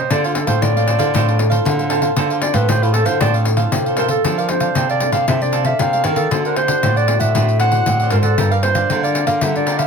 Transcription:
Already playing: C5
0.10 D3 C4 D4 F4 A4 C5 D5 F5, pandeiro
0.24 F4 A4 C5 F5, pandeiro
0.35 C4 F4 A4, muted cavaquinho stroke, pandeiro
0.47 A2 A4 C5 F5, pandeiro
0.62 A2 D5, pandeiro
0.76 C4 F4 A4 C5 F5, pandeiro
0.86 D4 A4 C5 F5, pandeiro
0.99 D3 C4 F4 A4 C5 F5, pandeiro
1.14 A2 D3 C4 D4 F4 A4 C5 F5, pandeiro
1.28 A4 C5 F5, pandeiro
1.39 C4 F4 A4, muted cavaquinho stroke, pandeiro
1.50 A4 C5 F5, pandeiro
1.65 A2 D3, pandeiro
1.79 C4 F4 A4 C5 F5, pandeiro
1.90 D4 A4 C5 F5, pandeiro
2.02 C4 F4 A4 C5 F5, pandeiro
2.16 D3 D4 A4 C5 F5, pandeiro
2.30 A4 C5 F5, pandeiro
2.41 C4 F4 A4 D5, muted cavaquinho stroke, pandeiro
2.54 A2 A4 B4 C5 F5, pandeiro
2.68 A2 C5, pandeiro
2.82 C4 E4 F4 A4 C5 F5, pandeiro
2.94 C4 D4 F4 A4 C5 F5, pandeiro
3.05 D3 A4 C5 F5, pandeiro
3.20 A2 D3 C4 D4 F4 A4 C5 D5 F5, pandeiro
3.34 A4 C5 F5, pandeiro
3.45 muted cavaquinho stroke, pandeiro
3.57 C4 F4 A4 C5 F5, pandeiro
3.72 A2 C3, pandeiro
3.86 A4 C5 F5, pandeiro
3.97 C4 D4 F4 A4 A#4 C5 F5, pandeiro
4.08 A4 C5 F5, pandeiro
4.24 F3 C4 D4 A4 D5 F5, pandeiro
4.38 A4 A#4 D5 F5, pandeiro
4.49 C4 D4 A4 C5, muted cavaquinho stroke, pandeiro
4.60 A4 D5 F5, pandeiro
4.75 C3 D4 A4 D5 F5, pandeiro
4.89 A4 D5 F5, pandeiro
5.00 C4 D4 A4, pandeiro
5.12 C3 A4 D5 F5, pandeiro
5.27 C3 F3 C4 D4 A4 D5 E5 F5, pandeiro
5.41 C4 D4 A4 D5, muted cavaquinho stroke, pandeiro
5.52 D4 A4 D5 F5, pandeiro
5.64 C4 D4 A4 D5 E5 F5, pandeiro
5.79 C3 F5, pandeiro
5.93 C4 D4 A4 D5 F5, pandeiro
6.04 D#3 C4 D4 A4 A#4 D5 F5, pandeiro
6.16 A4 D5 F5, pandeiro
6.31 D3 C4 D4 F#4 A4 C5 D5 F#5, pandeiro
6.45 A#4 C5 D5 F#5, pandeiro
6.56 C5, muted cavaquinho stroke, pandeiro
6.68 C4 F#4 A4 C5 D5 F#5, pandeiro
6.83 A2 D4 C5 D5 F#5, pandeiro
6.96 C5 D5 F#5, pandeiro
7.08 C4 F#4 A4, pandeiro
7.19 A2 C5 D5 E5 F#5, pandeiro
7.35 A2 D3 C4 D4 F#4 A4 C5 D5 F#5, pandeiro
7.49 muted cavaquinho stroke, pandeiro
7.60 D4 C5 D5 F#5, pandeiro
7.71 C4 F#4 A4 C5 D5 F#5, pandeiro
7.86 A2, pandeiro
8.00 C5 D5 F#5, pandeiro
8.10 G#2 C4 D4 F#4 A4 A#4 C5 D5 F#5, pandeiro
8.23 A4 C5 D5 F#5, pandeiro
8.38 G2 G3 D4 F4 G4 A#4 D5 F5, pandeiro
8.51 A#4 D5 F5, pandeiro
8.63 D4 F4 A#4 C5, muted cavaquinho stroke, pandeiro
8.75 A#4 D5 F5, pandeiro
8.90 D3 G4 A#4 D5 F5, pandeiro
9.03 D4 F4 A#4 D5 F5, pandeiro
9.15 pandeiro
9.27 D3 A#4 D5 F5, pandeiro
9.41 D3 G3 G4 A#4 D5 E5 F5, pandeiro
9.56 D4 F4 A#4 D5, muted cavaquinho stroke, pandeiro
9.66 G4 A#4 D5 F5, pandeiro
9.78 A#4 D5 E5 F5, pandeiro

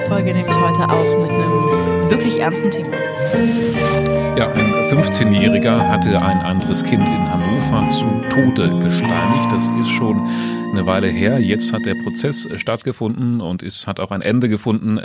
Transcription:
Already playing: D4 F4 C5
0.07 A#1
0.48 A1 F4 A#4
0.89 D4 A4
1.29 A#1 F4
1.71 F2 D4 A4
1.78 A#4
1.86 A4
2.11 D#2 D#3 A#4
2.52 D#3
2.92 D#4 C5
3.33 D#2 A#3 A#4
3.74 D2 G4 D5
4.15 D#4
4.55 D#2 G4 D5
4.96 G2 D#4 D#5
5.37 D#2 A#3
5.77 F2 G#5
6.18 C4
6.59 D#2 G#3
6.99 D#2 G#4
7.41 C4
7.60 D2
7.80 D#2 G#4
8.01 A#2
8.21 C4, muted picked electric bass stroke
8.42 G#2
8.62 F3 G#3
8.98 A#1 A#2
9.03 F3 A3 A#5
9.11 D4 F4

